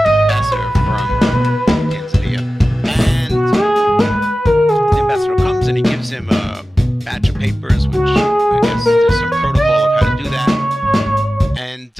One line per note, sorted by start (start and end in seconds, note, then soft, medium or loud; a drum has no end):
0.05 0.35 G#1 medium
0.05 0.30 D#5 medium
0.05 ride medium
0.28 0.53 C#5 loud
0.28 ride medium
0.40 0.69 A#1 medium
0.52 2.60 B4 loud
0.52 ride medium
0.75 0.85 B1 loud
0.75 kick loud
0.75 ride medium
0.86 1.06 B1 medium
0.98 ride medium
1.09 1.29 A#1 medium
1.21 snare loud
1.21 ride medium
1.32 1.52 B2 medium
1.44 ride medium
1.67 1.87 D#2 loud
1.67 snare loud
1.67 ride medium
1.91 ride medium
2.14 kick loud
2.14 ride medium
2.25 2.55 B2 medium
2.38 ride medium
2.60 2.80 B1 medium
2.60 kick loud
2.60 ride medium
2.84 snare medium
2.94 3.04 B2 medium
2.99 snare medium
3.07 3.26 B2 medium
3.07 kick medium
3.07 closed hi-hat medium
3.29 3.49 B2 medium
3.29 3.51 F#4 medium
3.29 closed hi-hat medium
3.53 4.01 G#4 loud
3.53 snare medium
3.53 closed hi-hat medium
3.76 snare soft
3.76 closed hi-hat medium
3.87 4.07 G#2 medium
3.99 4.47 B4 loud
3.99 snare loud
3.99 closed hi-hat medium
4.10 4.30 G#3 medium
4.22 closed hi-hat medium
4.45 4.80 D#3 medium
4.45 4.70 A#4 loud
4.45 kick medium
4.45 closed hi-hat medium
4.68 5.16 G#4 loud
4.68 closed hi-hat medium
4.80 5.38 B2 medium
4.92 kick loud
4.92 closed hi-hat medium
5.14 5.84 F#4 medium
5.14 closed hi-hat medium
5.38 5.48 G#2 medium
5.38 kick medium
5.38 closed hi-hat medium
5.61 6.10 B2 medium
5.61 closed hi-hat medium
5.85 snare loud
5.85 closed hi-hat medium
6.08 closed hi-hat soft
6.19 6.39 F#2 medium
6.31 snare loud
6.31 closed hi-hat medium
6.42 6.72 F#2 medium
6.55 closed hi-hat medium
6.77 6.97 B2 medium
6.77 kick medium
6.77 closed hi-hat medium
7.01 closed hi-hat medium
7.12 7.22 G#2 medium
7.24 kick medium
7.24 closed hi-hat medium
7.35 7.45 G#2 medium
7.46 7.56 D#3 medium
7.46 closed hi-hat medium
7.70 7.89 C#2 medium
7.70 kick loud
7.70 closed hi-hat medium
7.93 8.13 C#2 medium
7.93 8.17 F#4 medium
7.93 closed hi-hat medium
8.15 8.64 G#4 medium
8.15 snare medium
8.15 closed hi-hat medium
8.39 closed hi-hat soft
8.51 8.70 B1 medium
8.62 8.85 B4 loud
8.62 snare medium
8.62 closed hi-hat medium
8.73 8.93 A#2 medium
8.86 9.07 A#4 medium
8.86 snare soft
8.86 closed hi-hat medium
9.08 9.44 E2 medium
9.08 9.30 B4 loud
9.08 kick medium
9.08 closed hi-hat medium
9.32 9.42 C#5 medium
9.32 closed hi-hat medium
9.43 10.03 C#3 medium
9.55 9.98 D#5 medium
9.55 kick loud
9.55 closed hi-hat medium
9.78 closed hi-hat medium
10.01 10.11 B1 medium
10.01 10.12 B4 medium
10.01 kick loud
10.01 closed hi-hat medium
10.24 10.73 C#3 medium
10.24 11.57 C#5 medium
10.24 snare soft
10.24 closed hi-hat medium
10.47 snare loud
10.47 closed hi-hat medium
10.71 closed hi-hat medium
10.82 11.02 G#1 medium
10.94 snare medium
10.94 closed hi-hat medium
11.06 11.35 G#1 medium
11.17 closed hi-hat medium
11.40 11.57 C#2 medium
11.40 kick medium
11.40 closed hi-hat medium